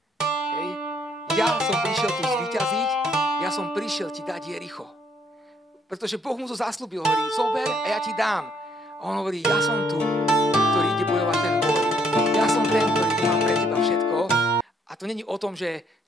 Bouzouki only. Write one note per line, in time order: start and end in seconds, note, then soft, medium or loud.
0.20 1.32 D4 medium
1.30 1.46 E4 medium
1.47 1.60 D4 medium
1.60 1.72 C4 medium
1.73 1.84 A#3 medium
1.85 1.95 A3 medium
1.97 2.08 A#3 medium
2.08 2.22 C4 medium
2.23 2.58 A#3 medium
2.60 3.08 C4 medium
3.05 3.11 E4 medium
3.13 5.79 D4 medium
7.05 7.67 A4 medium
7.66 9.20 D4 medium
9.45 10.22 A#4 medium
10.28 10.53 A4 medium
10.54 11.30 G4 medium
11.33 11.58 F4 medium
11.62 11.68 A4 medium
11.69 11.74 A4 medium
11.76 11.81 A4 medium
11.82 11.90 A4 soft
11.91 11.97 A4 medium
11.98 12.03 A4 soft
12.05 12.12 A4 medium
12.13 12.17 A4 soft
12.19 12.25 A4 medium
12.26 12.33 A4 soft
12.34 12.40 A4 medium
12.41 12.47 A4 soft
12.48 12.53 A4 soft
12.64 12.70 A4 medium
12.71 12.79 A4 soft
12.80 12.86 A4 soft
12.87 12.94 A4 soft
12.96 13.01 A4 medium
13.02 13.09 A4 soft
13.10 13.17 A4 medium
13.18 13.24 A4 soft
13.25 13.31 A4 medium
13.32 13.40 A4 soft
13.41 13.47 A4 medium
13.48 13.54 A4 medium
13.56 13.63 A4 medium
14.30 14.61 A#4 medium